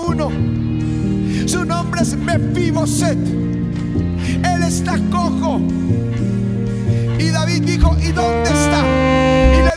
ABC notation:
X:1
M:6/8
L:1/8
Q:3/8=62
K:Eb
V:1 name="Tenor saxophone"
z6 | z6 | z6 | z6 |
z B, D C3 |]
V:2 name="Felt piano" clef=bass
E,, B,, E, G, B, E, | D,, B,, D, F, B, D, | F,, C, F, A, C F, | B,, G, B, B,, F, D |
E, E, E, E, E, E, |]
V:3 name="Upright bass" clef=bass
z6 | z6 | z6 | z6 |
E,,4- E,, C,, |]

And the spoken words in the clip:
uno. Su nombre es Mefiboset. Él está cojo. Y David dijo, ¿y dónde está? Y le